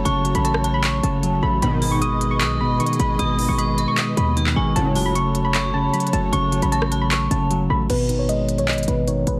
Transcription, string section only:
X:1
M:4/4
L:1/8
Q:1/4=153
K:G#phr
V:1 name="String section"
[F,FAc]8 | [G,GBd]8- | [G,GBd]8 | [F,FAc]8- |
[F,FAc]8 | z8 |]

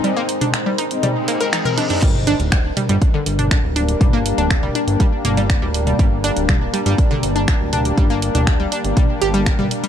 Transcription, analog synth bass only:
X:1
M:4/4
L:1/16
Q:1/4=121
K:Gphr
V:1 name="Analog synth bass" clef=bass
z16 | G,,,3 D,,,3 z G,,, z2 G,,,3 D,,,3 | G,,,3 D,,,3 z G,,, z2 G,,,3 D,,,3 | G,,,3 D,,,3 z G,,, z2 G,,,3 D,,,3 |
G,,,3 D,,,3 z G,,, z2 G,,,3 G,,, z2 |]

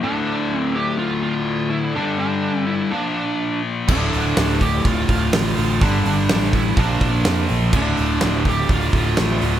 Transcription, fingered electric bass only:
X:1
M:4/4
L:1/8
Q:1/4=125
K:Dm
V:1 name="Fingered electric bass" clef=bass
z8 | z8 | D,,, D,,, D,,,2 D,,, D,,, A,,, A,,, | G,,, G,,, A,,,2 B,,, B,,, F,, B,,, |
D,,, D,,, D,,,2 D,,, D,,, A,,, D,,, |]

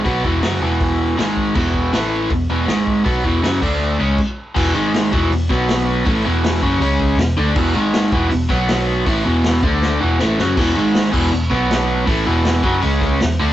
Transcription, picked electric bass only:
X:1
M:4/4
L:1/8
Q:1/4=160
K:Emix
V:1 name="Picked electric bass" clef=bass
B,,, E,,, F,,, E,,,3 G,,,2 | E,,,2 A,,,2 E,,, E,,, G,,,2 | B,,, E,,, F,,, D,,2 C,, z2 | E,,, G,,,2 E,,, E,,, B,,,3 |
A,,, E,,,2 F,,, C,,2 E,,, D,, | E,,, G,,,2 E,,, E,,, B,,,3 | A,,, E,,,2 D,,2 E,,, A,,, F,,, | E,,, G,,,2 E,,, E,,, B,,,3 |
A,,, E,,,2 F,,, C,,2 E,,, D,, |]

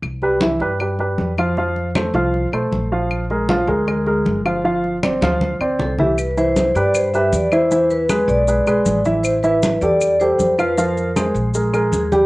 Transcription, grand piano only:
X:1
M:4/4
L:1/8
Q:1/4=156
K:C
V:1 name="Grand piano"
z [G,GB] [E,Ee] [G,GB] [G,GB] [G,GB]2 [F,Ff] | [F,Ff]2 [A,Ac] [F,Ff]2 [A,Ac]2 [F,Ff]- | [F,Ff] [_A,_A_B] [F,Ff] [A,AB] [A,AB] [A,AB]2 [F,Ff] | [F,Ff]2 [Ccd] [F,Ff]2 [Ccd]2 [E,Ee] |
z [E,Ee]2 [G,GB]2 [G,GB]2 [E,Ee] | [E,Ee]2 [^G,^GB]2 [G,GB] [G,GB]2 [E,Ee]- | [E,Ee] [E,Ee]2 [G,GA]2 [G,GA]2 [F,Ff] | [F,Ff]2 [_A,_Ac]2 [A,A_B] [A,AB]2 [G,Gg] |]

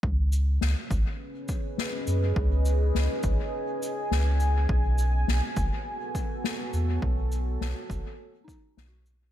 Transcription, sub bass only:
X:1
M:4/4
L:1/8
Q:"Swing 16ths" 1/4=103
K:Bmix
V:1 name="Sub bass" clef=bass
C,,2 C,, G,,, z3 F,, | C,,2 C,, G,,, z2 C,,2 | B,,,2 B,,, F,,, z3 E,, | B,,,2 B,,, F,,, z2 B,,,2 |]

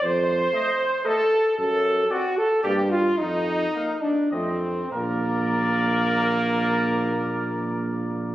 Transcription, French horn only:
X:1
M:3/4
L:1/8
Q:1/4=105
K:Bb
V:1 name="French horn"
c4 A2 | A2 ^F A G =F | E3 D C2 | B,6- |
B,6 |]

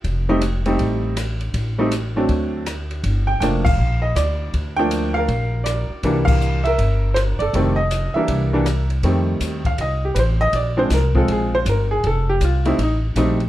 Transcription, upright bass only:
X:1
M:4/4
L:1/8
Q:"Swing" 1/4=160
K:Fmix
V:1 name="Upright bass" clef=bass
F,,,4 A,,,4 | A,,,4 D,,4 | G,,,2 F,,,2 B,,,2 D,,2 | D,,4 B,,,3 z |
C,,4 G,,,3 _G,,, | F,,,3 z C,,4 | F,,2 E,,2 C,,2 A,,,2 | B,,,2 C,,2 B,,,2 G,,,2 |
F,,,2 C,,2 A,,,2 B,,,2 |]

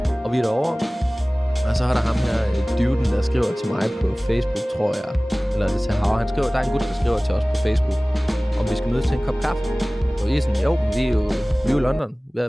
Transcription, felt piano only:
X:1
M:4/4
L:1/16
Q:"Swing 16ths" 1/4=80
K:Fm
V:1 name="Felt piano"
[B,EG]3 [B,EB] z8 z2 [B,EF]2 | [B,EG]3 [B,EB] z8 z2 [B,EF]2 | [A,B,EG]3 [A,B,EA] z8 z2 [A,B,EF]2 | [A,B,Eg]3 [A,B,EA] z8 z2 [A,B,EF]2 |]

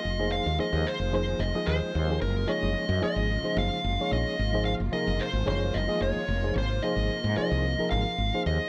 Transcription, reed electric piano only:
X:1
M:4/4
L:1/16
Q:1/4=110
K:Abmix
V:1 name="Reed electric piano"
z [F,B,EAc]2 z [F,B,EAc]3 z [F,B,EAc]2 z [F,B,EAe]3 z [F,B,EAc] | z2 [F,B,EAd]3 z [F,B,EAe]2 z [F,B,EAc]3 z [F,B,EAd]3 | z [F,B,EAc]2 z [F,B,EAB]3 z [F,B,EAd]2 z [F,B,EAe]3 z [F,B,EAc] | z2 [F,B,EAc]3 z [F,B,EAc]2 z [F,B,EAB]3 z [F,B,EAc]3 |]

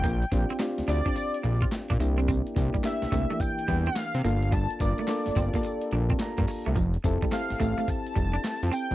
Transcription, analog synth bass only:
X:1
M:4/4
L:1/16
Q:"Swing 16ths" 1/4=107
K:F
V:1 name="Analog synth bass" clef=bass
B,,,2 B,,, z2 D,, D,, z3 B,,,2 z B,, C,,2- | C,,2 C,, z2 C,, C,, z3 E,,2 z C, G,,,2- | G,,,2 G,,, z2 G,,, G,,, z3 B,,,2 z G,, z C,, | F,,,2 F,,, z2 A,,, A,,, z3 F,,,2 z F,, z F,,, |]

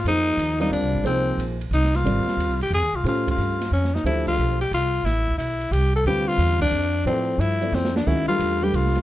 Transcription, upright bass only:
X:1
M:3/4
L:1/8
Q:"Swing" 1/4=179
K:Fdor
V:1 name="Upright bass" clef=bass
F,,2 E,,2 (3D,, C,, A,,, | C,,2 B,,,2 C,,2 | A,,, z (3E,, C,, A,,, (3F,, E,, C,, | =A,,2 G,,2 ^E,,2 |
[K:Ddor] D,,2 B,,,2 C,,2 | A,,,2 B,,,2 C,,2 | D,,2 E,,2 F,,2 | A,,2 G,,2 F,,2 |
D,, z E,,2 C,,2 |]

